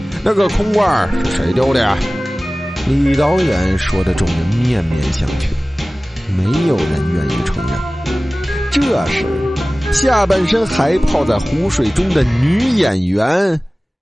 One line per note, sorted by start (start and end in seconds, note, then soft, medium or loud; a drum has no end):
0.11 0.48 G#2 medium
0.11 kick soft
0.11 ride medium
0.39 0.50 G#4 medium
0.49 0.86 F#2 medium
0.49 0.74 A#4 medium
0.49 kick soft
0.49 snare medium
0.49 hi-hat pedal medium
0.49 ride medium
0.74 ride medium
0.78 1.54 A#4 medium
0.86 1.23 G#2 medium
0.86 kick soft
1.12 1.60 C4 medium
1.12 1.61 F4 medium
1.24 1.61 F2 medium
1.24 kick soft
1.24 snare medium
1.24 hi-hat pedal medium
1.24 ride medium
1.53 1.65 G#4 medium
1.62 1.99 D#2 medium
1.62 2.68 F#3 medium
1.62 2.69 C4 medium
1.62 2.69 F4 medium
1.62 kick soft
1.62 ride medium
1.66 1.87 A#4 medium
1.88 1.97 C5 medium
1.88 snare soft
2.00 2.37 G#2 medium
2.00 2.37 C5 medium
2.00 kick soft
2.00 snare medium
2.00 hi-hat pedal medium
2.00 ride medium
2.25 ride soft
2.38 2.75 F2 medium
2.38 2.75 D#5 loud
2.38 kick soft
2.38 ride medium
2.76 3.13 C2 medium
2.76 kick soft
2.76 snare medium
2.76 hi-hat pedal medium
2.76 ride medium
3.06 3.42 C#5 loud
3.13 3.50 D#2 medium
3.13 kick soft
3.13 ride medium
3.38 snare medium
3.38 ride medium
3.44 3.77 C#5 medium
3.51 3.88 C#2 medium
3.51 hi-hat pedal medium
3.81 4.14 D#5 medium
3.89 4.26 C2 medium
3.89 kick soft
3.89 ride medium
4.15 4.63 D#3 medium
4.15 4.63 C#4 medium
4.15 4.63 G4 medium
4.15 4.63 C5 medium
4.27 4.64 G1 medium
4.27 kick soft
4.27 snare medium
4.27 hi-hat pedal medium
4.27 ride medium
4.52 ride soft
4.65 5.02 A#1 medium
4.65 kick soft
4.65 ride medium
4.91 5.02 D#3 medium
4.91 5.02 C#4 medium
4.91 5.02 G4 medium
4.91 5.03 C5 medium
5.03 5.40 C2 medium
5.03 kick soft
5.03 snare medium
5.03 hi-hat pedal medium
5.03 ride medium
5.27 5.39 D#3 medium
5.27 5.40 C#4 medium
5.27 5.40 G4 medium
5.27 5.40 C5 medium
5.27 snare soft
5.27 ride soft
5.40 5.77 C#2 medium
5.40 kick soft
5.40 ride medium
5.78 5.91 D#2 medium
5.78 kick soft
5.78 snare medium
5.78 hi-hat pedal medium
5.78 ride medium
5.92 6.04 C#2 soft
6.03 6.16 A#1 medium
6.03 ride soft
6.16 6.53 A#2 medium
6.16 kick soft
6.16 ride medium
6.45 6.57 F4 medium
6.53 6.91 G#2 medium
6.53 6.77 G#3 medium
6.53 6.77 D4 soft
6.53 6.77 G4 medium
6.53 6.80 G4 medium
6.53 kick soft
6.53 snare medium
6.53 hi-hat pedal medium
6.53 ride medium
6.78 7.52 G4 medium
6.78 snare medium
6.78 ride medium
6.91 7.29 G2 medium
7.29 7.66 F2 medium
7.29 kick soft
7.29 snare medium
7.29 hi-hat pedal medium
7.29 ride medium
7.54 ride soft
7.58 8.04 F4 loud
7.67 8.04 D#2 medium
7.67 kick soft
7.67 ride medium
8.05 8.42 C#2 medium
8.05 8.28 F#3 soft
8.05 8.28 C4 medium
8.05 8.29 F4 medium
8.05 8.18 F#4 medium
8.05 kick soft
8.05 snare medium
8.05 hi-hat pedal medium
8.05 ride medium
8.31 8.44 F#4 medium
8.31 ride soft
8.43 8.80 C2 medium
8.43 kick soft
8.43 ride medium
8.48 8.69 G#4 loud
8.72 9.09 F4 medium
8.81 9.18 F2 medium
8.81 kick soft
8.81 snare medium
8.81 hi-hat pedal medium
8.81 ride medium
9.06 9.55 G4 loud
9.06 snare medium
9.06 ride medium
9.18 9.55 D#2 medium
9.18 9.95 D#3 medium
9.18 9.95 C#4 medium
9.18 9.96 G4 medium
9.18 9.96 C5 medium
9.56 9.93 C#2 loud
9.56 kick soft
9.56 snare medium
9.56 hi-hat pedal medium
9.56 ride medium
9.61 9.71 F4 medium
9.81 snare soft
9.81 ride soft
9.85 10.19 G#4 loud
9.94 10.31 C2 medium
9.94 kick soft
9.94 ride medium
10.31 10.55 E2 medium
10.31 10.59 D#4 medium
10.31 kick soft
10.31 snare medium
10.31 hi-hat pedal medium
10.31 ride medium
10.57 10.63 E2 soft
10.57 10.72 E4 medium
10.70 10.93 F2 medium
10.70 11.46 F3 medium
10.70 11.46 C4 medium
10.70 11.46 D#4 medium
10.70 10.82 F4 medium
10.70 11.46 G#4 medium
10.70 kick soft
10.70 ride medium
10.94 11.01 F2 soft
10.94 11.35 D#4 medium
11.07 11.44 D#2 medium
11.07 kick soft
11.07 snare medium
11.07 hi-hat pedal medium
11.07 ride medium
11.35 11.81 D4 medium
11.45 11.82 A#1 medium
11.45 kick soft
11.45 ride medium
11.82 12.20 D2 medium
11.82 snare soft
11.82 hi-hat pedal medium
11.97 snare medium
12.09 snare medium
12.21 12.58 D#2 medium
12.21 kick medium
12.21 crash medium
12.59 12.89 F2 medium
12.59 kick soft
12.59 snare medium
12.59 hi-hat pedal medium
12.59 ride medium
12.84 12.89 F#4 medium
12.84 ride soft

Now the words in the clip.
那个空罐是谁丢的呀？李导演说的，众人面面相觑，没有人愿意承认。这时，下半身还泡在湖水中的女演员。